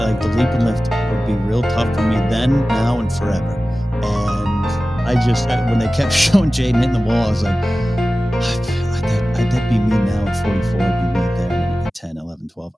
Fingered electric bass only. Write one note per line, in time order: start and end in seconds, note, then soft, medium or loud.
0.00 0.15 A#1 medium
0.21 0.54 F1 medium
0.56 0.73 A1 medium
0.74 1.56 A#1 medium
1.62 2.11 F1 loud
2.15 2.98 A#1 medium
3.03 3.36 F1 medium
3.40 3.56 A1 medium
3.57 4.39 A#1 medium
4.44 4.94 F1 loud
4.97 5.80 A#1 medium
5.86 6.18 F1 medium
6.21 6.37 A1 medium
6.38 7.21 A#1 medium
7.27 7.76 F1 loud
7.80 8.62 A#1 medium
8.68 9.01 F1 loud
9.03 9.20 A1 medium
9.21 10.03 A#1 medium
10.09 10.58 F1 loud
10.62 11.44 A#1 medium
11.50 11.83 F1 medium
11.85 11.90 A1 medium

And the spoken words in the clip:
Like the leap and lift would be real tough for me then, now, and forever. And I just uh, when they kept showing Jaden hitting the wall, I was like, I, I, that I, that'd be me now at 44. It'd be me there and at 10, 11, 12.